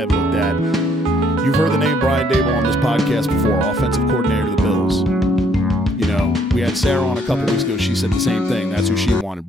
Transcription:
0.10 0.55 E2 loud
0.10 2.31 B3 soft
0.10 0.47 C#4 medium
0.10 2.32 C#4 medium
0.10 1.04 G#4 medium
0.10 0.45 A4 loud
0.10 kick loud
0.10 closed hi-hat medium
0.42 0.57 B4 medium
0.42 closed hi-hat medium
0.58 1.03 E3 medium
0.74 0.93 C#4 medium
0.74 snare loud
0.74 closed hi-hat medium
1.05 1.36 E2 medium
1.05 1.44 A3 medium
1.05 1.23 G#4 medium
1.05 closed hi-hat medium
1.22 1.39 A4 medium
1.37 1.55 B4 medium
1.37 closed hi-hat medium
1.54 1.84 G#2 medium
1.54 1.67 C#5 loud
1.68 2.08 B3 medium
1.68 1.71 G#4 medium
1.68 1.87 A4 medium
1.68 closed hi-hat medium
1.86 2.03 B4 loud
2.01 2.17 E2 medium
2.01 2.19 C#5 loud
2.01 closed hi-hat medium
2.18 2.35 E5 medium
2.33 2.79 D2 loud
2.33 2.77 F#3 medium
2.33 2.72 C#4 medium
2.33 2.78 C#4 medium
2.33 2.78 E4 medium
2.33 2.51 D5 loud
2.33 kick loud
2.33 closed hi-hat medium
2.48 2.66 C#5 medium
2.65 3.26 B4 loud
2.65 closed hi-hat medium
2.82 3.27 D3 medium
2.99 3.18 C#4 medium
2.99 snare loud
2.99 closed hi-hat medium
3.29 3.60 D2 medium
3.29 3.60 F#3 medium
3.29 3.68 A3 medium
3.29 3.60 C#4 soft
3.29 3.60 E4 medium
3.29 3.46 A4 medium
3.29 closed hi-hat medium
3.45 3.63 C#5 medium
3.61 3.77 B4 medium
3.61 closed hi-hat medium
3.77 4.08 C#2 medium
3.77 3.95 A4 medium
3.93 4.32 B3 medium
3.93 4.10 G#4 medium
3.93 closed hi-hat medium
4.10 4.27 B4 medium
4.24 4.41 D2 medium
4.24 4.42 A4 medium
4.24 closed hi-hat medium
4.42 4.76 G#4 medium
4.58 5.03 F#2 loud
4.58 5.51 G#3 medium
4.58 5.51 A3 soft
4.58 4.96 C#4 medium
4.58 5.52 E4 medium
4.58 kick loud
4.58 closed hi-hat medium
4.74 5.35 F#4 medium
4.90 kick medium
5.06 5.51 F#3 medium
5.06 kick medium
5.22 5.41 C#4 medium
5.22 kick medium
5.38 kick medium
5.54 5.84 F#2 medium
5.54 5.92 A3 medium
5.54 kick medium
5.70 kick medium
5.86 kick loud
6.02 6.33 E2 medium
6.02 snare medium
6.19 6.57 B3 medium
6.19 kick medium
6.35 snare medium
6.51 6.66 F#2 medium
6.51 kick loud
6.68 snare medium
6.83 7.13 F#2 loud
6.83 7.21 F#4 medium
6.83 kick loud
6.83 crash loud
7.16 snare soft
7.16 ride medium
7.30 7.60 C#3 medium
7.48 7.85 E4 medium
7.48 snare loud
7.48 ride medium
7.79 8.09 F#2 medium
7.79 ride medium
8.12 8.50 C#4 medium
8.12 kick loud
8.12 ride medium
8.27 8.72 F#3 medium
8.44 ride medium
8.76 9.05 F#2 medium
8.76 8.95 E4 medium
8.76 snare soft
8.76 ride medium
9.08 9.21 F#2 loud
9.08 9.21 F#4 medium
9.08 kick loud
9.08 ride medium

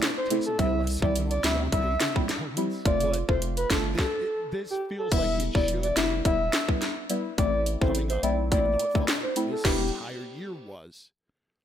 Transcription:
0.02 snare loud
0.02 closed hi-hat medium
0.17 0.28 C5 medium
0.30 0.45 A3 medium
0.30 0.45 C4 medium
0.30 0.45 E4 medium
0.30 closed hi-hat medium
0.46 0.57 A4 medium
0.58 0.97 C2 loud
0.58 0.98 G3 loud
0.58 0.99 C4 medium
0.58 0.99 E4 loud
0.58 0.82 E5 loud
0.58 kick loud
0.58 closed hi-hat medium
0.87 closed hi-hat medium
1.02 1.39 C2 loud
1.02 1.41 G3 medium
1.02 1.41 C4 medium
1.02 1.41 E4 medium
1.02 1.13 D5 medium
1.02 kick medium
1.16 closed hi-hat medium
1.31 1.41 D5 medium
1.31 closed hi-hat medium
1.44 1.69 D2 medium
1.44 1.70 G3 medium
1.44 1.70 C4 medium
1.44 1.70 E4 medium
1.44 1.56 E5 medium
1.44 snare loud
1.44 closed hi-hat medium
1.72 1.97 C2 loud
1.72 1.86 G3 loud
1.72 1.86 C4 medium
1.72 1.87 E4 loud
1.72 2.13 E5 loud
1.72 kick medium
1.72 closed hi-hat medium
2.00 snare loud
2.00 closed hi-hat medium
2.15 2.28 G3 medium
2.15 2.28 C4 medium
2.15 2.28 E4 medium
2.15 kick medium
2.29 snare medium
2.29 closed hi-hat medium
2.57 2.71 G3 medium
2.57 2.71 C4 medium
2.57 2.71 E4 medium
2.57 closed hi-hat medium
2.85 3.24 F1 loud
2.85 3.25 A3 loud
2.85 3.25 C4 medium
2.85 3.25 F4 loud
2.85 3.09 D5 loud
2.85 kick loud
2.85 closed hi-hat medium
3.00 closed hi-hat medium
3.14 closed hi-hat medium
3.29 3.65 F1 medium
3.29 3.67 A3 medium
3.29 3.67 C4 medium
3.29 3.67 F4 medium
3.29 3.40 C5 medium
3.29 kick medium
3.42 closed hi-hat medium
3.57 3.68 B4 medium
3.57 closed hi-hat medium
3.70 3.95 G1 medium
3.70 3.96 A3 medium
3.70 3.97 C4 medium
3.70 3.97 F4 medium
3.70 3.83 A4 medium
3.70 kick medium
3.70 snare loud
3.70 closed hi-hat medium
3.99 4.39 A4 loud
3.99 kick loud
3.99 snare medium
4.70 4.81 G4 medium
4.99 5.09 A4 medium
5.11 5.50 E1 loud
5.11 5.51 G3 loud
5.11 5.51 B3 medium
5.11 5.52 E4 loud
5.11 5.35 E5 loud
5.11 kick loud
5.11 closed hi-hat medium
5.11 crash loud
5.40 closed hi-hat medium
5.55 5.92 E1 medium
5.55 5.93 G3 medium
5.55 5.94 B3 medium
5.55 5.94 E4 medium
5.55 5.66 D5 medium
5.55 kick loud
5.68 closed hi-hat medium
5.83 5.94 D5 medium
5.83 closed hi-hat medium
5.96 6.22 F1 medium
5.96 6.23 G3 medium
5.96 6.23 B3 medium
5.96 6.23 E4 medium
5.96 6.09 E5 medium
5.96 snare loud
5.96 closed hi-hat medium
6.25 6.50 E1 loud
6.25 6.39 G3 medium
6.25 6.39 B3 medium
6.25 6.39 E4 loud
6.25 6.66 E5 loud
6.25 kick medium
6.25 closed hi-hat medium
6.53 snare loud
6.53 closed hi-hat medium
6.68 6.81 G3 medium
6.68 6.81 B3 medium
6.68 6.81 E4 medium
6.68 kick medium
6.82 snare medium
6.82 closed hi-hat medium
7.10 7.24 G3 medium
7.10 7.24 B3 medium
7.10 7.24 E4 medium
7.10 closed hi-hat medium
7.38 7.77 A1 loud
7.38 7.78 A3 loud
7.38 7.78 C4 medium
7.38 7.78 E4 loud
7.38 7.61 D5 loud
7.38 kick loud
7.38 closed hi-hat medium
7.66 closed hi-hat medium
7.81 8.18 A1 loud
7.81 8.20 A3 medium
7.81 8.20 C4 medium
7.81 8.20 E4 medium
7.81 7.92 C5 medium
7.81 kick medium
7.95 closed hi-hat medium
8.09 8.20 C5 medium
8.09 closed hi-hat medium
8.23 8.53 B1 loud
8.23 8.49 A3 medium
8.23 8.49 C4 medium
8.23 8.49 E4 medium
8.23 8.35 D5 medium
8.23 closed hi-hat medium
8.51 8.77 A1 loud
8.51 8.65 A3 loud
8.51 8.66 C4 medium
8.51 8.66 E4 loud
8.51 8.92 D5 loud
8.51 kick medium
8.51 closed hi-hat medium
8.79 closed hi-hat medium
8.94 9.07 A3 medium
8.94 9.07 C4 medium
8.94 9.07 E4 medium
8.94 kick medium
9.08 snare loud
9.08 closed hi-hat medium
9.23 9.34 C5 medium
9.36 9.50 A3 medium
9.36 9.50 C4 medium
9.36 9.51 E4 medium
9.36 closed hi-hat medium
9.52 9.62 A4 medium
9.64 9.91 E1 loud
9.64 9.86 G3 medium
9.64 9.86 B3 medium
9.64 9.86 E4 loud
9.64 9.91 G4 medium
9.64 kick loud
9.64 snare loud
9.64 crash medium

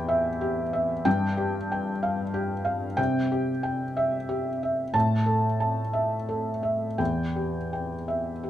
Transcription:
0.00 1.01 E2 medium
0.00 0.41 G4 medium
0.00 1.05 G5 medium
0.09 0.61 E5 medium
0.41 0.93 G4 medium
0.73 1.05 E5 medium
1.05 2.94 G2 medium
1.05 1.57 G5 medium
1.37 1.89 G4 medium
1.72 2.23 G5 medium
2.03 2.54 F5 medium
2.34 2.85 G4 medium
2.65 2.98 F5 medium
2.97 4.90 C3 medium
2.97 3.49 G5 medium
3.32 3.83 G4 medium
3.63 4.16 G5 medium
3.97 4.49 E5 medium
4.29 4.82 G4 medium
4.63 4.95 E5 soft
4.94 6.95 A2 medium
4.94 5.46 A5 medium
5.26 5.79 A4 soft
5.60 6.14 A5 soft
5.93 6.49 E5 soft
6.29 6.85 A4 soft
6.63 6.99 E5 soft
6.98 8.50 E2 soft
6.98 7.57 G5 medium
7.36 7.94 G4 soft
7.73 8.30 G5 soft
8.08 8.50 E5 soft
8.43 8.50 G4 soft

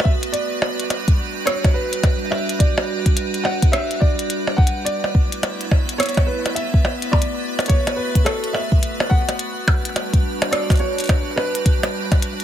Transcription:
0.00 0.30 A3 medium
0.00 0.30 B3 medium
0.00 4.82 F#4 medium
0.00 4.82 B4 medium
0.00 percussion blips medium
0.04 0.11 E5 loud
0.04 kick loud
0.23 closed hi-hat medium
0.32 4.83 G3 medium
0.32 4.82 D4 medium
0.32 1.50 D5 loud
0.32 closed hi-hat medium
0.62 percussion blips medium
0.80 closed hi-hat medium
0.90 closed hi-hat medium
0.90 percussion blips medium
1.08 kick loud
1.08 closed hi-hat soft
1.46 1.72 C#5 loud
1.46 cross-stick loud
1.46 closed hi-hat medium
1.64 kick loud
1.64 closed hi-hat soft
1.64 percussion blips medium
1.74 2.33 B4 medium
1.93 closed hi-hat medium
2.03 kick loud
2.03 closed hi-hat medium
2.03 percussion blips medium
2.31 2.60 E5 medium
2.31 percussion blips medium
2.49 closed hi-hat medium
2.59 3.12 D5 medium
2.59 kick loud
2.59 closed hi-hat medium
2.78 percussion blips medium
3.06 kick loud
3.06 closed hi-hat medium
3.17 closed hi-hat medium
3.34 closed hi-hat soft
3.44 3.73 F#5 loud
3.44 percussion blips medium
3.62 kick loud
3.62 closed hi-hat medium
3.72 3.99 E5 loud
3.72 cross-stick loud
3.72 closed hi-hat medium
3.91 closed hi-hat soft
4.00 4.59 D5 loud
4.00 kick loud
4.19 closed hi-hat medium
4.30 closed hi-hat medium
4.47 percussion blips soft
4.57 4.84 F#5 loud
4.57 kick loud
4.67 closed hi-hat medium
4.85 9.35 A3 medium
4.85 9.35 B3 medium
4.85 7.11 E4 medium
4.85 12.43 B4 medium
4.85 5.95 D5 loud
4.85 closed hi-hat medium
5.04 percussion blips medium
5.15 kick loud
5.32 closed hi-hat soft
5.43 closed hi-hat medium
5.43 percussion blips medium
5.61 closed hi-hat soft
5.71 kick loud
5.71 percussion blips medium
5.89 closed hi-hat medium
5.98 6.25 C#5 loud
5.98 cross-stick loud
5.98 closed hi-hat medium
6.03 closed hi-hat soft
6.06 closed hi-hat soft
6.09 closed hi-hat soft
6.14 kick loud
6.14 closed hi-hat soft
6.17 closed hi-hat soft
6.17 percussion blips medium
6.27 6.54 B4 medium
6.46 closed hi-hat soft
6.46 percussion blips soft
6.55 7.08 E5 loud
6.55 closed hi-hat medium
6.74 kick loud
6.85 percussion blips medium
7.02 closed hi-hat medium
7.11 9.37 F#4 medium
7.11 7.71 D5 loud
7.11 kick loud
7.11 percussion blips medium
7.22 closed hi-hat medium
7.59 closed hi-hat soft
7.59 percussion blips medium
7.66 7.95 C#5 loud
7.66 kick loud
7.66 closed hi-hat soft
7.70 closed hi-hat medium
7.87 closed hi-hat soft
7.87 percussion blips medium
7.96 8.26 B4 medium
8.15 kick loud
8.15 closed hi-hat soft
8.25 8.55 A4 loud
8.25 cross-stick loud
8.25 closed hi-hat medium
8.25 percussion blips medium
8.44 closed hi-hat soft
8.53 9.06 E5 loud
8.53 percussion blips medium
8.72 kick loud
8.83 closed hi-hat medium
9.00 percussion blips medium
9.10 10.56 F#5 loud
9.10 kick loud
9.29 closed hi-hat medium
9.29 percussion blips medium
9.39 12.43 G3 medium
9.39 12.43 D4 medium
9.39 12.43 F#4 medium
9.39 closed hi-hat medium
9.68 kick loud
9.68 percussion blips medium
9.85 closed hi-hat medium
9.96 closed hi-hat medium
9.96 percussion blips medium
10.13 kick loud
10.13 closed hi-hat soft
10.42 closed hi-hat medium
10.42 percussion blips medium
10.51 10.81 D5 loud
10.51 cross-stick loud
10.51 closed hi-hat medium
10.70 kick loud
10.70 closed hi-hat soft
10.70 percussion blips medium
10.72 closed hi-hat soft
10.76 closed hi-hat soft
10.77 closed hi-hat soft
10.79 11.33 C#5 medium
10.79 closed hi-hat soft
10.99 closed hi-hat soft
11.00 closed hi-hat soft
11.04 closed hi-hat soft
11.06 closed hi-hat soft
11.07 kick loud
11.07 closed hi-hat soft
11.09 closed hi-hat medium
11.09 percussion blips medium
11.36 12.43 B4 loud
11.36 percussion blips medium
11.55 closed hi-hat medium
11.66 kick loud
11.66 closed hi-hat medium
11.83 closed hi-hat soft
11.83 percussion blips medium
12.12 kick loud
12.12 closed hi-hat medium
12.12 percussion blips medium
12.22 closed hi-hat medium

